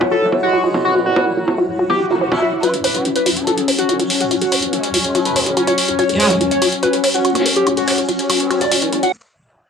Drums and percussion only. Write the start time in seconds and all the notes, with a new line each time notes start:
0.01 high bongo
0.32 high bongo
0.74 high bongo
1.16 high bongo
1.48 high bongo
1.90 high bongo
2.32 high bongo
2.63 closed hi-hat
2.74 closed hi-hat
2.84 open hi-hat
2.95 closed hi-hat
3.05 closed hi-hat
3.16 closed hi-hat
3.26 open hi-hat
3.37 closed hi-hat
3.47 closed hi-hat
3.58 closed hi-hat
3.68 open hi-hat
3.79 closed hi-hat
3.89 closed hi-hat
4.00 closed hi-hat
4.10 open hi-hat
4.20 closed hi-hat
4.31 closed hi-hat
4.41 closed hi-hat
4.52 open hi-hat
4.62 closed hi-hat
4.73 closed hi-hat
4.83 closed hi-hat
4.94 open hi-hat
5.04 closed hi-hat
5.15 closed hi-hat
5.25 closed hi-hat
5.36 open hi-hat
5.46 closed hi-hat
5.57 closed hi-hat
5.67 closed hi-hat
5.78 open hi-hat
5.88 closed hi-hat
5.99 closed hi-hat
6.09 closed hi-hat
6.20 open hi-hat
6.30 closed hi-hat
6.41 closed hi-hat
6.51 closed hi-hat
6.62 open hi-hat
6.72 closed hi-hat
6.83 closed hi-hat
6.93 closed hi-hat
7.04 open hi-hat
7.14 closed hi-hat
7.25 closed hi-hat
7.35 closed hi-hat
7.46 open hi-hat
7.56 closed hi-hat
7.67 closed hi-hat
7.77 closed hi-hat
7.88 open hi-hat
7.98 closed hi-hat
8.09 closed hi-hat
8.19 closed hi-hat
8.30 open hi-hat
8.40 closed hi-hat
8.51 closed hi-hat
8.61 closed hi-hat
8.72 open hi-hat
8.82 closed hi-hat
8.92 closed hi-hat
9.03 closed hi-hat